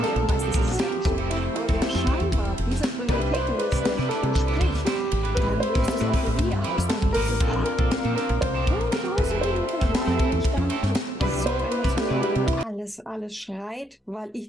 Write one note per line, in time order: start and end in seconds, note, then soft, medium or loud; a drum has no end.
0.00 0.20 F3 medium
0.00 0.77 A#3 medium
0.00 1.04 C4 medium
0.00 0.16 C4 medium
0.00 0.77 D4 medium
0.00 1.07 D4 medium
0.00 0.77 F4 medium
0.00 1.07 F4 medium
0.00 0.68 A4 loud
0.00 0.77 A#4 medium
0.00 1.07 A5 medium
0.00 snare soft
0.00 ride medium
0.05 0.16 D4 medium
0.05 0.15 A4 medium
0.15 0.26 A#1 medium
0.15 muted clean electric guitar stroke medium
0.15 ride soft
0.29 0.50 C2 loud
0.29 muted clean electric guitar stroke medium
0.29 kick loud
0.29 ride medium
0.41 0.53 F3 medium
0.41 0.54 C4 medium
0.41 0.54 D4 medium
0.41 0.56 A4 medium
0.54 0.75 A#1 medium
0.54 0.71 F3 medium
0.54 0.67 C4 medium
0.54 0.66 D4 medium
0.54 0.67 A#4 medium
0.54 kick medium
0.54 ride medium
0.67 muted clean electric guitar stroke medium
0.67 snare soft
0.67 ride soft
0.71 0.79 F#4 medium
0.79 1.00 F3 medium
0.79 0.92 C4 medium
0.79 0.92 D4 loud
0.79 1.27 G4 loud
0.79 0.92 A#4 loud
0.79 snare loud
0.79 ride medium
0.92 muted clean electric guitar stroke medium
0.92 ride soft
1.04 1.47 F1 loud
1.04 2.80 F3 medium
1.04 1.66 C4 medium
1.04 2.79 C4 loud
1.04 1.66 E4 medium
1.04 1.66 G4 medium
1.04 2.80 A4 medium
1.04 1.66 A4 medium
1.04 2.79 C5 loud
1.04 muted clean electric guitar stroke soft
1.04 kick loud
1.04 crash medium
1.18 1.29 A3 medium
1.18 1.30 C4 medium
1.18 1.31 E4 medium
1.18 1.31 A4 medium
1.18 ride soft
1.30 1.51 A3 medium
1.30 1.43 C4 medium
1.30 1.36 E4 medium
1.30 1.43 E4 medium
1.30 1.42 A4 medium
1.30 ride medium
1.44 muted clean electric guitar stroke soft
1.55 3.04 E4 medium
1.55 muted clean electric guitar stroke soft
1.55 ride medium
1.68 1.79 F1 medium
1.68 1.81 A3 medium
1.68 1.81 C4 medium
1.68 1.82 E4 medium
1.68 1.82 A4 medium
1.68 kick medium
1.68 snare soft
1.68 ride soft
1.81 2.62 C4 medium
1.81 2.62 E4 medium
1.81 2.63 G4 medium
1.81 2.63 C5 medium
1.81 muted fretless electric bass stroke medium
1.81 muted clean electric guitar stroke soft
1.81 snare loud
1.81 ride medium
1.94 2.05 F2 loud
1.94 2.05 A3 medium
1.94 2.06 C4 medium
1.94 2.07 E4 medium
1.94 2.07 A4 medium
1.94 snare soft
1.94 ride soft
2.07 2.24 A3 medium
2.07 2.19 C4 medium
2.07 2.19 E4 medium
2.07 2.18 A4 medium
2.07 kick loud
2.07 ride medium
2.19 2.30 E2 medium
2.19 muted clean electric guitar stroke soft
2.19 ride soft
2.32 2.53 E1 medium
2.32 muted clean electric guitar stroke soft
2.32 kick medium
2.32 ride medium
2.45 muted clean electric guitar stroke soft
2.45 ride soft
2.58 2.79 F1 medium
2.58 ride medium
2.71 muted clean electric guitar stroke soft
2.71 snare soft
2.71 ride soft
2.83 muted clean electric guitar stroke soft
2.83 snare loud
2.83 ride medium
2.96 muted clean electric guitar stroke medium
3.08 3.50 C2 loud
3.08 3.29 G3 medium
3.08 3.69 D4 medium
3.08 5.08 D4 medium
3.08 3.21 D4 loud
3.08 3.15 D#4 medium
3.08 3.21 E4 loud
3.08 3.70 G4 medium
3.08 5.08 G4 medium
3.08 5.08 B4 loud
3.08 3.70 B4 loud
3.08 3.20 B4 loud
3.08 5.08 D5 loud
3.08 kick loud
3.08 crash medium
3.15 3.73 E4 medium
3.21 muted clean electric guitar stroke soft
3.21 ride soft
3.34 3.54 G3 medium
3.34 3.47 D4 medium
3.34 3.46 E4 medium
3.34 3.45 B4 loud
3.34 3.60 C5 loud
3.34 ride medium
3.47 muted clean electric guitar stroke medium
3.47 ride soft
3.58 3.83 B4 loud
3.58 muted clean electric guitar stroke soft
3.58 ride medium
3.72 3.83 C2 medium
3.72 3.83 G3 medium
3.72 3.84 D4 medium
3.72 3.84 E4 medium
3.72 3.85 B4 medium
3.72 kick medium
3.72 snare soft
3.72 ride soft
3.84 4.66 D4 medium
3.84 4.66 E4 medium
3.84 4.66 G4 medium
3.84 3.90 B4 loud
3.84 4.66 B4 medium
3.84 muted clean electric guitar stroke soft
3.84 muted fretless electric bass stroke medium
3.84 snare loud
3.84 ride medium
3.97 4.08 C3 loud
3.97 4.08 G3 medium
3.97 4.09 D4 medium
3.97 4.10 E4 medium
3.97 4.10 B4 medium
3.97 snare soft
4.09 4.27 G3 medium
4.09 4.22 D4 medium
4.09 4.22 E4 medium
4.09 4.88 A4 loud
4.09 4.21 B4 medium
4.09 snare soft
4.09 ride medium
4.22 4.33 C3 loud
4.22 muted clean electric guitar stroke soft
4.22 ride soft
4.35 4.61 C2 medium
4.35 muted clean electric guitar stroke soft
4.35 kick medium
4.35 ride medium
4.47 4.59 G3 medium
4.47 4.59 D4 medium
4.47 4.60 E4 loud
4.47 4.61 B4 medium
4.47 ride soft
4.60 4.82 D2 medium
4.60 4.77 G3 medium
4.60 4.73 D4 medium
4.60 4.72 E4 medium
4.60 4.73 C5 medium
4.60 kick loud
4.60 ride medium
4.73 muted clean electric guitar stroke medium
4.73 snare soft
4.73 ride soft
4.85 5.06 G3 medium
4.85 4.99 D4 medium
4.85 4.98 E4 loud
4.85 5.38 G4 medium
4.85 4.98 C5 loud
4.85 snare loud
4.85 ride medium
4.99 muted clean electric guitar stroke soft
5.11 5.33 G#1 medium
5.11 muted clean electric guitar stroke soft
5.11 ride medium
5.23 5.35 G3 soft
5.23 5.36 D4 medium
5.23 5.36 E4 medium
5.23 5.36 B4 medium
5.23 ride soft
5.35 5.58 A1 loud
5.35 5.57 G3 medium
5.35 5.49 C4 loud
5.35 5.78 C4 medium
5.35 5.48 E4 loud
5.35 5.78 E4 medium
5.35 7.12 E4 medium
5.35 5.78 G4 medium
5.35 5.60 B4 loud
5.35 5.48 B4 loud
5.35 5.78 B4 medium
5.35 7.12 C5 medium
5.35 7.12 E5 medium
5.35 kick loud
5.35 ride medium
5.49 muted clean electric guitar stroke medium
5.60 6.92 C5 loud
5.60 muted clean electric guitar stroke soft
5.60 ride medium
5.74 5.86 A1 loud
5.74 5.86 G3 medium
5.74 5.87 C4 medium
5.74 5.87 E4 medium
5.74 5.87 B4 medium
5.74 kick loud
5.74 snare soft
5.74 ride medium
5.87 6.69 C4 medium
5.87 6.69 E4 medium
5.87 6.69 G4 medium
5.87 6.70 A4 medium
5.87 muted clean electric guitar stroke soft
5.87 muted fretless electric bass stroke medium
5.87 snare loud
5.87 ride medium
6.00 6.11 A2 loud
6.00 6.12 G3 medium
6.00 6.12 C4 medium
6.00 6.13 E4 medium
6.00 6.13 B4 medium
6.00 snare soft
6.00 ride soft
6.13 6.30 G3 medium
6.13 6.25 C4 medium
6.13 6.25 E4 medium
6.13 6.24 B4 medium
6.13 kick medium
6.13 open hi-hat medium
6.13 ride medium
6.26 6.37 A1 medium
6.26 muted clean electric guitar stroke soft
6.26 ride soft
6.38 6.49 A2 loud
6.38 muted clean electric guitar stroke soft
6.38 kick loud
6.38 hi-hat pedal medium
6.38 ride medium
6.51 6.62 G2 loud
6.51 muted clean electric guitar stroke medium
6.51 ride soft
6.63 6.84 G3 medium
6.63 6.77 C4 medium
6.63 6.76 E4 medium
6.63 6.76 B4 loud
6.63 ride medium
6.77 6.88 F2 loud
6.77 muted clean electric guitar stroke medium
6.77 ride soft
6.89 7.13 A4 medium
6.89 muted clean electric guitar stroke soft
6.89 snare loud
6.89 ride medium
7.02 7.13 G1 loud
7.02 muted clean electric guitar stroke medium
7.02 kick loud
7.02 ride soft
7.13 7.28 G#1 medium
7.13 7.35 G3 medium
7.13 7.28 C4 loud
7.13 7.27 E4 loud
7.13 7.61 A#4 loud
7.13 open hi-hat loud
7.13 ride medium
7.17 7.27 B4 loud
7.28 7.38 A1 medium
7.28 muted clean electric guitar stroke medium
7.28 ride soft
7.40 7.61 A#1 loud
7.40 7.61 F3 medium
7.40 7.81 C4 medium
7.40 7.53 C4 medium
7.40 7.47 C#4 medium
7.40 7.53 D4 medium
7.40 8.90 F4 medium
7.40 7.81 F4 medium
7.40 7.81 A4 medium
7.40 7.52 A4 loud
7.40 8.90 C5 medium
7.40 8.90 D5 medium
7.40 8.90 F5 medium
7.40 kick loud
7.40 hi-hat pedal medium
7.40 ride medium
7.47 7.84 D4 medium
7.53 muted clean electric guitar stroke soft
7.53 ride soft
7.64 8.12 A#4 loud
7.64 muted clean electric guitar stroke soft
7.64 ride medium
7.78 7.89 A#1 loud
7.78 7.90 F3 medium
7.78 7.91 C4 medium
7.78 7.91 D4 medium
7.78 7.91 A4 medium
7.78 kick loud
7.78 ride soft
7.91 8.72 C4 medium
7.91 8.72 D4 medium
7.91 8.73 F4 medium
7.91 8.73 A#4 medium
7.91 muted clean electric guitar stroke soft
7.91 muted fretless electric bass stroke medium
7.91 snare loud
7.91 ride medium
8.04 8.14 A#2 medium
8.04 8.15 F3 medium
8.04 8.16 C4 medium
8.04 8.16 D4 medium
8.04 8.17 A4 medium
8.04 ride soft
8.16 8.33 F3 medium
8.16 8.29 C4 medium
8.16 8.29 D4 medium
8.16 8.28 A4 medium
8.16 8.42 A#4 medium
8.16 snare soft
8.16 ride medium
8.29 8.40 A#1 loud
8.29 muted clean electric guitar stroke soft
8.29 ride soft
8.41 8.67 C2 loud
8.41 8.94 C5 medium
8.41 muted clean electric guitar stroke soft
8.41 kick loud
8.41 ride medium
8.54 8.65 F3 medium
8.54 8.66 C4 medium
8.54 8.67 D4 loud
8.54 8.68 A4 medium
8.66 8.88 A#1 loud
8.66 8.84 F3 medium
8.66 8.80 C4 medium
8.66 8.79 D4 medium
8.66 8.79 A#4 medium
8.66 kick medium
8.66 ride medium
8.80 muted clean electric guitar stroke medium
8.80 ride soft
8.91 9.13 F3 medium
8.91 9.05 C4 medium
8.91 9.05 D4 medium
8.91 9.18 A#4 medium
8.91 9.05 A#4 medium
8.91 snare loud
8.91 ride medium
9.05 muted clean electric guitar stroke medium
9.05 ride soft
9.16 9.60 F1 loud
9.16 9.79 C4 medium
9.16 9.79 E4 medium
9.16 10.92 E4 loud
9.16 9.79 G4 medium
9.16 9.79 A4 medium
9.16 10.93 A4 loud
9.16 9.41 B4 medium
9.16 10.93 C5 medium
9.16 10.92 E5 loud
9.16 muted clean electric guitar stroke soft
9.16 kick loud
9.16 crash medium
9.30 9.41 A3 medium
9.30 9.42 C4 medium
9.30 9.43 E4 medium
9.30 9.43 A4 medium
9.30 ride soft
9.41 9.63 A3 medium
9.41 9.55 C4 medium
9.41 9.55 E4 medium
9.41 9.54 A4 medium
9.41 9.95 C5 loud
9.41 ride medium
9.55 muted clean electric guitar stroke soft
9.55 ride soft
9.68 muted clean electric guitar stroke soft
9.68 ride medium
9.80 9.92 F1 loud
9.80 9.92 A3 medium
9.80 9.92 C4 medium
9.80 9.92 E4 medium
9.80 9.93 A4 medium
9.80 kick medium
9.80 snare soft
9.80 ride soft
9.92 10.75 C4 medium
9.92 10.75 E4 medium
9.92 10.75 G4 medium
9.92 10.01 G#4 medium
9.92 10.65 A4 medium
9.92 muted clean electric guitar stroke soft
9.92 muted fretless electric bass stroke medium
9.92 snare loud
9.92 ride medium
10.01 10.79 A4 medium
10.06 10.17 F2 loud
10.06 10.17 A3 medium
10.06 10.18 C4 medium
10.06 10.18 E4 medium
10.06 10.19 A4 medium
10.06 snare soft
10.18 10.36 A3 medium
10.18 10.31 C4 medium
10.18 10.31 E4 medium
10.18 10.30 A4 medium
10.18 kick loud
10.18 ride medium
10.31 10.43 E2 medium
10.31 muted clean electric guitar stroke medium
10.31 ride soft
10.44 muted clean electric guitar stroke soft
10.44 kick medium
10.44 ride medium
10.57 10.68 F2 loud
10.57 muted clean electric guitar stroke soft
10.57 ride soft
10.69 10.90 A3 loud
10.69 10.82 C4 loud
10.69 10.81 E4 medium
10.69 10.81 A4 loud
10.69 ride medium
10.82 10.93 G2 loud
10.82 muted clean electric guitar stroke medium
10.82 snare soft
10.82 ride soft
10.95 muted clean electric guitar stroke soft
10.95 snare loud
10.95 ride medium
11.08 muted clean electric guitar stroke soft
11.20 11.63 C2 loud
11.20 11.41 G3 loud
11.20 12.63 B3 loud
11.20 11.82 D4 loud
11.20 11.33 D4 loud
11.20 11.82 E4 medium
11.20 12.63 E4 loud
11.20 11.33 E4 loud
11.20 12.63 G4 loud
11.20 11.82 G4 medium
11.20 12.63 B4 loud
11.20 11.82 B4 loud
11.20 11.32 B4 loud
11.20 kick loud
11.20 crash medium
11.33 muted clean electric guitar stroke soft
11.33 ride soft
11.45 11.66 G3 medium
11.45 11.59 D4 medium
11.45 11.58 E4 medium
11.45 11.57 B4 medium
11.45 11.70 C5 loud
11.45 ride medium
11.58 muted clean electric guitar stroke soft
11.58 ride soft
11.71 11.95 B4 loud
11.71 muted clean electric guitar stroke soft
11.71 ride medium
11.83 11.95 C2 loud
11.83 11.95 G3 medium
11.83 11.96 D4 medium
11.83 11.96 E4 medium
11.83 11.97 B4 medium
11.83 kick medium
11.83 snare soft
11.83 ride soft
11.96 12.63 D4 medium
11.96 12.63 E4 medium
11.96 12.17 G4 medium
11.96 12.63 G4 medium
11.96 12.63 D5 medium
11.96 muted clean electric guitar stroke soft
11.96 muted fretless electric bass stroke medium
11.96 snare loud
11.96 ride medium
12.09 12.20 C3 loud
12.09 12.20 G3 medium
12.09 12.21 D4 medium
12.09 12.21 E4 medium
12.09 12.22 B4 medium
12.14 12.22 F#4 medium
12.21 12.39 G3 medium
12.21 12.34 D4 medium
12.21 12.34 E4 medium
12.21 12.46 G4 loud
12.21 12.33 B4 medium
12.21 ride medium
12.34 12.46 C3 medium
12.34 muted clean electric guitar stroke soft
12.34 ride soft
12.46 12.63 C2 loud
12.46 12.63 E4 medium
12.46 muted clean electric guitar stroke soft
12.46 kick loud
12.46 ride medium
12.59 12.63 B4 medium